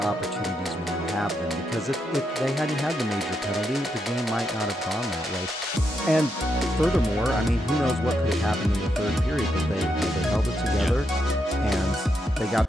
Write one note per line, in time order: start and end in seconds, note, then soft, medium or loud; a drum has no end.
0.00 0.22 F#1 medium
0.00 0.11 B2 medium
0.00 0.12 F#3 medium
0.00 0.12 A#3 medium
0.00 0.12 B3 medium
0.00 0.12 D#4 medium
0.00 0.12 A#4 medium
0.00 0.19 D#5 medium
0.00 0.12 D#5 medium
0.00 snare medium
0.00 closed hi-hat medium
0.00 riser medium
0.14 0.54 F#3 medium
0.14 0.54 B3 medium
0.14 0.54 D#4 medium
0.14 0.54 A#4 medium
0.14 0.54 D#5 medium
0.24 0.65 B1 medium
0.24 snare medium
0.24 closed hi-hat medium
0.34 0.48 B2 medium
0.34 0.48 A#3 medium
0.34 0.49 D#4 medium
0.34 0.41 F#5 medium
0.34 0.49 F#5 medium
0.45 0.52 F#5 medium
0.45 snare medium
0.45 closed hi-hat medium
0.56 0.65 F#3 medium
0.56 0.65 B3 medium
0.56 0.65 D#4 medium
0.56 0.65 A#4 medium
0.56 0.65 F#5 medium
0.65 1.29 E2 medium
0.65 0.96 E3 medium
0.65 0.79 F#3 medium
0.65 0.79 B3 medium
0.65 0.96 D#4 medium
0.65 0.79 E4 medium
0.65 0.96 F#4 medium
0.65 0.79 G#4 medium
0.65 0.97 G#4 medium
0.65 0.79 D#5 medium
0.65 snare medium
0.65 closed hi-hat medium
0.87 0.96 F#3 medium
0.87 0.96 B3 medium
0.87 0.96 E4 medium
0.87 0.96 G#4 medium
0.87 0.96 C#5 loud
0.87 1.07 F#5 medium
0.87 snare medium
0.87 closed hi-hat medium
0.98 1.07 E3 medium
0.98 1.49 F#3 loud
0.98 1.49 B3 medium
0.98 1.07 D#4 medium
0.98 1.49 E4 medium
0.98 1.07 F#4 medium
0.98 1.49 G#4 medium
0.98 1.08 B4 medium
0.98 1.49 D#5 loud
1.09 1.28 F#5 loud
1.09 snare medium
1.09 closed hi-hat medium
1.19 1.28 E3 medium
1.19 1.28 D#4 medium
1.19 1.28 F#4 medium
1.19 1.29 G#4 loud
1.30 1.71 E2 medium
1.30 1.47 C#5 medium
1.30 snare medium
1.30 closed hi-hat medium
1.50 1.60 E3 medium
1.50 1.71 F#3 loud
1.50 1.71 B3 medium
1.50 1.61 D#4 medium
1.50 1.71 E4 medium
1.50 1.61 F#4 medium
1.50 1.71 G#4 medium
1.50 1.61 G#4 medium
1.50 1.71 D#5 loud
1.50 snare medium
1.50 closed hi-hat medium
1.72 1.82 E3 medium
1.72 1.82 F#3 medium
1.72 1.82 B3 medium
1.72 1.82 D#4 medium
1.72 1.82 E4 medium
1.72 1.82 F#4 medium
1.72 1.82 G#4 medium
1.72 1.83 B4 medium
1.72 1.82 E5 medium
1.72 snare medium
1.72 closed hi-hat medium
1.84 2.24 F#3 medium
1.84 2.24 B3 medium
1.84 2.24 E4 medium
1.84 2.24 G#4 medium
1.84 2.24 E5 medium
1.94 2.11 B4 medium
1.94 snare medium
1.94 closed hi-hat medium
2.04 2.18 E3 medium
2.04 2.19 D#4 medium
2.04 2.19 F#4 medium
2.04 2.19 C#5 medium
2.15 2.41 D#5 medium
2.15 snare medium
2.15 closed hi-hat medium
2.27 2.89 D#2 loud
2.27 2.35 F#3 medium
2.27 2.35 B3 medium
2.27 2.35 E4 medium
2.27 2.35 G#4 medium
2.27 2.35 F#5 medium
2.35 2.49 F#3 medium
2.35 2.66 B3 medium
2.35 2.49 B3 medium
2.35 2.49 D#4 medium
2.35 2.66 F#4 medium
2.35 2.49 G#4 medium
2.35 2.67 G#4 medium
2.35 2.49 D#5 medium
2.35 snare loud
2.35 closed hi-hat medium
2.48 snare medium
2.58 2.67 F#3 medium
2.58 2.67 B3 medium
2.58 2.67 D#4 medium
2.58 2.67 G#4 medium
2.58 2.67 C#5 loud
2.58 snare medium
2.58 closed hi-hat medium
2.68 3.19 F#3 loud
2.68 2.77 B3 medium
2.68 3.19 B3 medium
2.68 3.19 D#4 medium
2.68 2.77 F#4 medium
2.68 3.19 G#4 medium
2.68 2.78 A#4 loud
2.68 3.19 D#5 loud
2.68 snare medium
2.79 snare medium
2.79 closed hi-hat medium
2.90 2.98 B3 loud
2.90 2.99 F#4 medium
2.90 2.99 G#4 loud
2.90 snare medium
3.00 3.44 D#2 medium
3.00 3.41 F#5 medium
3.00 snare medium
3.00 closed hi-hat medium
3.12 snare medium
3.20 3.41 F#3 loud
3.20 3.31 B3 medium
3.20 3.41 B3 medium
3.20 3.41 D#4 medium
3.20 3.31 F#4 medium
3.20 3.41 G#4 medium
3.20 3.32 G#4 medium
3.20 3.41 D#5 loud
3.20 snare loud
3.20 closed hi-hat medium
3.33 snare medium
3.42 3.87 A#1 medium
3.42 3.53 F#3 medium
3.42 3.52 B3 medium
3.42 3.53 B3 medium
3.42 3.53 D#4 medium
3.42 3.52 F#4 medium
3.42 3.53 G#4 medium
3.42 3.53 A#4 medium
3.42 3.60 D#5 medium
3.42 3.53 F#5 medium
3.42 snare medium
3.42 closed hi-hat medium
3.54 3.94 F#3 medium
3.54 3.94 B3 medium
3.54 3.94 D#4 medium
3.54 3.94 G#4 medium
3.54 3.94 F#5 medium
3.54 snare medium
3.64 snare loud
3.64 closed hi-hat medium
3.75 3.89 B3 medium
3.75 3.89 F#4 medium
3.75 3.90 B4 medium
3.75 3.82 F#5 medium
3.75 snare medium
3.85 4.59 C#2 loud
3.85 3.93 F#5 medium
3.85 snare loud
3.85 closed hi-hat medium
3.97 4.05 F#3 medium
3.97 4.05 B3 medium
3.97 4.05 D#4 medium
3.97 4.05 G#4 medium
3.97 4.05 G#5 medium
3.97 snare medium
4.06 4.36 C#3 medium
4.06 4.19 F#3 medium
4.06 4.36 B3 medium
4.06 4.19 C#4 medium
4.06 4.37 E4 medium
4.06 4.19 E4 medium
4.06 4.37 F#4 medium
4.06 4.19 B4 medium
4.06 4.19 D#5 medium
4.06 4.37 D#5 loud
4.06 snare loud
4.06 closed hi-hat medium
4.18 snare medium
4.28 4.37 F#3 medium
4.28 4.37 C#4 medium
4.28 4.37 E4 medium
4.28 4.37 B4 medium
4.28 4.37 C#5 loud
4.28 4.47 F#5 medium
4.28 snare loud
4.28 closed hi-hat medium
4.38 4.47 C#3 medium
4.38 4.89 F#3 loud
4.38 4.47 B3 medium
4.38 4.89 C#4 medium
4.38 4.47 E4 medium
4.38 4.89 E4 medium
4.38 4.48 F#4 medium
4.38 4.89 B4 medium
4.38 4.89 D#5 loud
4.38 4.48 E5 medium
4.38 snare medium
4.49 4.66 D#5 loud
4.49 snare loud
4.49 closed hi-hat medium
4.60 4.68 C#3 loud
4.60 4.69 B3 medium
4.60 4.69 E4 medium
4.60 4.69 F#4 medium
4.60 4.69 D#5 loud
4.60 snare medium
4.70 5.34 C#2 medium
4.70 5.13 F#5 loud
4.70 snare loud
4.70 closed hi-hat medium
4.82 snare medium
4.91 5.01 C#3 medium
4.91 5.11 F#3 loud
4.91 5.01 B3 medium
4.91 5.11 C#4 medium
4.91 5.11 E4 medium
4.91 5.01 E4 medium
4.91 5.02 F#4 medium
4.91 5.11 B4 medium
4.91 5.11 D#5 loud
4.91 5.02 D#5 medium
4.91 snare loud
4.91 closed hi-hat medium
4.91 reverse cymbal medium
5.03 snare loud
5.13 5.22 F#3 medium
5.13 5.22 C#4 medium
5.13 5.22 E4 medium
5.13 5.22 B4 medium
5.13 5.22 F#5 loud
5.13 snare loud
5.13 closed hi-hat medium
5.24 5.32 C#3 medium
5.24 5.34 F#3 medium
5.24 5.32 B3 medium
5.24 5.34 C#4 medium
5.24 5.34 E4 medium
5.24 5.32 E4 medium
5.24 5.32 F#4 medium
5.24 5.34 B4 medium
5.24 5.33 C#5 medium
5.24 5.34 D#5 loud
5.24 snare medium
5.34 snare medium
5.49 snare medium
5.63 snare loud
5.77 5.97 B1 loud
5.77 5.90 F#3 medium
5.77 5.90 B3 medium
5.77 5.90 D#4 medium
5.77 5.90 A#4 medium
5.77 5.90 C#5 medium
5.77 5.90 C#6 medium
5.77 kick loud
5.77 closed hi-hat medium
5.77 crash loud
5.77 downlifter medium
5.98 6.07 F#3 medium
5.98 6.07 B3 medium
5.98 6.07 D#4 medium
5.98 6.07 A#4 medium
5.98 6.07 C#5 loud
5.98 6.07 C#6 loud
5.98 closed hi-hat medium
6.10 6.60 F#3 loud
6.10 6.60 B3 medium
6.10 6.60 D#4 medium
6.10 6.60 A#4 medium
6.10 6.60 C#5 loud
6.10 6.60 C#6 loud
6.19 closed hi-hat medium
6.41 6.85 B1 medium
6.41 6.81 F#5 medium
6.41 closed hi-hat medium
6.62 6.81 F#3 loud
6.62 6.81 B3 medium
6.62 6.81 D#4 medium
6.62 6.81 A#4 medium
6.62 6.81 C#5 loud
6.62 6.81 C#6 loud
6.62 snare loud
6.62 closed hi-hat medium
6.83 7.03 F#1 medium
6.83 6.92 F#3 medium
6.83 6.92 B3 medium
6.83 6.92 D#4 medium
6.83 6.92 A#4 medium
6.83 7.00 D#5 medium
6.83 6.92 F#5 loud
6.83 6.92 F#6 loud
6.83 cross-stick medium
6.83 closed hi-hat medium
6.95 7.14 F#3 medium
6.95 7.14 B3 medium
6.95 7.14 D#4 medium
6.95 7.14 A#4 medium
6.95 7.14 C#5 loud
6.95 7.14 C#6 loud
6.95 kick loud
7.05 7.49 B1 medium
7.05 closed hi-hat medium
7.16 7.22 F#5 medium
7.26 7.44 F#3 medium
7.26 7.44 B3 medium
7.26 7.44 D#4 medium
7.26 7.44 A#4 medium
7.26 7.33 F#5 medium
7.26 7.44 F#5 medium
7.26 7.44 F#6 medium
7.26 closed hi-hat medium
7.47 8.10 E2 medium
7.47 7.60 F#3 medium
7.47 7.60 B3 medium
7.47 7.60 E4 medium
7.47 7.60 G#4 medium
7.47 7.60 D#5 medium
7.47 7.60 D#6 medium
7.47 kick loud
7.47 closed hi-hat medium
7.68 7.77 F#3 medium
7.68 7.77 B3 medium
7.68 7.77 E4 medium
7.68 7.77 G#4 medium
7.68 7.77 C#5 loud
7.68 7.88 F#5 medium
7.68 7.77 C#6 loud
7.68 closed hi-hat medium
7.80 8.30 F#3 loud
7.80 8.30 B3 medium
7.80 8.30 E4 medium
7.80 8.30 G#4 medium
7.80 8.30 D#5 loud
7.80 8.30 D#6 loud
7.90 8.09 F#5 medium
7.90 closed hi-hat medium
8.11 8.52 E2 medium
8.11 8.28 C#5 loud
8.11 closed hi-hat medium
8.32 8.52 F#3 loud
8.32 8.52 B3 medium
8.32 8.52 E4 medium
8.32 8.52 G#4 medium
8.32 8.52 D#5 loud
8.32 8.52 D#6 loud
8.32 snare loud
8.32 closed hi-hat medium
8.53 8.62 F#3 medium
8.53 8.62 B3 medium
8.53 8.62 E4 medium
8.53 8.62 G#4 medium
8.53 8.62 F#5 loud
8.53 8.62 F#6 loud
8.53 closed hi-hat medium
8.65 8.84 F#3 medium
8.65 8.84 B3 medium
8.65 8.84 E4 medium
8.65 8.84 G#4 medium
8.65 8.84 D#5 loud
8.65 8.84 D#6 loud
8.65 kick loud
8.75 8.92 B4 loud
8.75 closed hi-hat medium
8.86 kick medium
8.96 9.14 F#3 medium
8.96 9.14 B3 medium
8.96 9.14 E4 medium
8.96 9.14 G#4 medium
8.96 9.22 D#5 medium
8.96 9.14 F#5 medium
8.96 9.14 F#6 medium
8.96 cross-stick medium
8.96 closed hi-hat medium
9.08 9.70 D#2 loud
9.17 9.30 F#3 medium
9.17 9.30 B3 medium
9.17 9.30 D#4 medium
9.17 9.30 G#4 medium
9.17 9.30 D#5 medium
9.17 9.30 D#6 medium
9.17 kick loud
9.17 closed hi-hat medium
9.39 9.47 F#3 medium
9.39 9.47 B3 medium
9.39 9.47 D#4 medium
9.39 9.47 G#4 medium
9.39 9.47 C#5 loud
9.39 9.47 C#6 loud
9.39 closed hi-hat medium
9.50 10.00 F#3 loud
9.50 10.00 B3 medium
9.50 10.00 D#4 medium
9.50 10.00 G#4 medium
9.50 10.00 D#5 loud
9.50 10.00 D#6 loud
9.60 closed hi-hat medium
9.81 10.25 D#2 medium
9.81 10.22 F#5 loud
9.81 closed hi-hat medium
10.02 10.22 F#3 medium
10.02 10.22 B3 medium
10.02 10.22 D#4 medium
10.02 10.22 G#4 medium
10.02 10.22 D#5 loud
10.02 10.22 D#6 loud
10.02 snare loud
10.02 closed hi-hat medium
10.24 10.68 A#1 medium
10.24 10.32 F#3 medium
10.24 10.32 B3 medium
10.24 10.32 D#4 medium
10.24 10.32 G#4 medium
10.24 10.40 D#5 medium
10.24 10.32 G#5 loud
10.24 10.32 G#6 loud
10.24 cross-stick medium
10.24 closed hi-hat medium
10.35 10.54 F#3 medium
10.35 10.54 B3 medium
10.35 10.54 D#4 medium
10.35 10.54 G#4 medium
10.35 10.54 D#5 loud
10.35 10.54 D#6 loud
10.35 kick loud
10.45 closed hi-hat medium
10.57 10.63 F#5 medium
10.66 11.40 C#2 loud
10.66 10.85 F#3 medium
10.66 10.85 B3 medium
10.66 10.85 D#4 medium
10.66 10.85 G#4 medium
10.66 10.74 F#5 medium
10.66 10.85 G#5 medium
10.66 10.85 G#6 medium
10.66 closed hi-hat medium
10.88 11.00 F#3 medium
10.88 11.00 C#4 medium
10.88 11.00 E4 medium
10.88 11.00 B4 medium
10.88 11.00 D#5 medium
10.88 11.00 D#6 medium
10.88 kick loud
10.88 closed hi-hat medium
11.09 11.18 F#3 medium
11.09 11.18 C#4 medium
11.09 11.18 E4 medium
11.09 11.18 B4 medium
11.09 11.18 C#5 loud
11.09 11.28 F#5 medium
11.09 11.18 C#6 loud
11.09 closed hi-hat medium
11.20 11.70 F#3 loud
11.20 11.70 C#4 medium
11.20 11.70 E4 medium
11.20 11.70 B4 medium
11.20 11.70 D#5 loud
11.20 11.70 D#6 loud
11.30 11.47 D#5 loud
11.30 closed hi-hat medium
11.51 11.93 C#2 medium
11.51 11.94 F#5 medium
11.51 closed hi-hat medium
11.73 11.92 F#3 loud
11.73 11.92 C#4 medium
11.73 11.92 E4 medium
11.73 11.92 B4 medium
11.73 11.92 D#5 loud
11.73 11.92 D#6 loud
11.73 snare loud
11.73 closed hi-hat medium
11.94 12.03 F#3 medium
11.94 12.03 C#4 medium
11.94 12.03 E4 medium
11.94 12.03 B4 medium
11.94 12.03 F#5 loud
11.94 12.03 F#6 loud
11.94 closed hi-hat medium
12.05 12.24 F#3 medium
12.05 12.24 C#4 medium
12.05 12.24 E4 medium
12.05 12.24 B4 medium
12.05 12.24 D#5 loud
12.05 12.24 D#6 loud
12.05 kick loud
12.15 closed hi-hat medium
12.27 kick medium
12.36 12.55 F#3 medium
12.36 12.55 C#4 medium
12.36 12.55 E4 medium
12.36 12.55 B4 medium
12.36 12.55 F#5 medium
12.36 12.55 F#6 medium
12.36 cross-stick medium
12.36 closed hi-hat medium
12.57 12.66 B1 loud
12.57 12.66 B2 medium
12.57 12.66 F#3 medium
12.57 12.66 A#3 medium
12.57 12.66 B3 medium
12.57 12.66 D#4 medium
12.57 12.66 A#4 medium
12.57 12.66 C#5 medium
12.57 12.66 C#5 loud
12.57 12.66 C#6 medium
12.57 kick loud
12.57 closed hi-hat medium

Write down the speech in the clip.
opportunities when you have them. Because if if they hadn't had the major penalty, the game might not have gone that way. And furthermore, I mean, who knows what could have happened in the third period? But they had they held it together, and they got